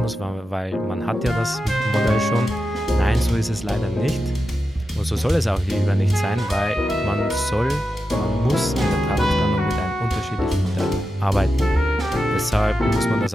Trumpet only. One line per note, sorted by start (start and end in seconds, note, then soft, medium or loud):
1.28 1.56 F4 medium
1.54 1.67 G#4 medium
1.68 2.05 C5 loud
2.09 2.46 C#5 medium
2.51 3.26 G#4 medium
6.13 6.36 G#4 medium
6.37 6.51 B4 medium
6.49 6.88 D#5 loud
6.89 7.27 E5 medium
7.29 8.06 B4 medium
8.53 8.64 E4 medium
8.80 9.16 G#4 medium
9.19 9.60 B4 loud
9.59 10.52 F#4 medium
11.61 11.78 A4 medium
11.76 12.02 A#4 medium
12.01 12.18 G4 medium
12.16 12.40 A4 medium
12.41 12.56 D4 soft
12.54 12.80 F4 medium
12.81 12.97 A4 medium
12.96 13.20 A#4 medium
13.21 13.27 A4 medium